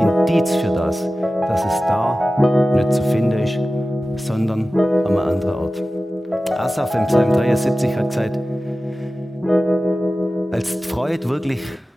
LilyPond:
\new Staff \with { instrumentName = "Reed electric piano" } { \time 6/8 \key fis \dorian \tempo 4. = 51 << { <e'' gis''>16 r4 r16 <cis'' e''>16 <e'' gis''>16 <fis'' ais''>16 <e'' gis''>8 <dis'' fis''>16~ | <dis'' fis''>16 r2 r8. | r2 <cis'' e''>16 <dis'' fis''>8 <e'' gis''>16~ | <e'' gis''>16 r2 r8. |
r2. | } \\ { <fis e' gis' b' dis''>2. | <cis gis e' fis' b' dis''>2. | <fis e' gis' ais' b' dis''>2. | <cis gis e' fis' b' dis''>2. |
<fis e' gis' b' dis''>2. | } >> }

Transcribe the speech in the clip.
Indiz für das, dass es da nicht zu finden ist, sondern an einem anderen Ort. Asaf im Psalm 73 hat gesagt, als die Freude wirklich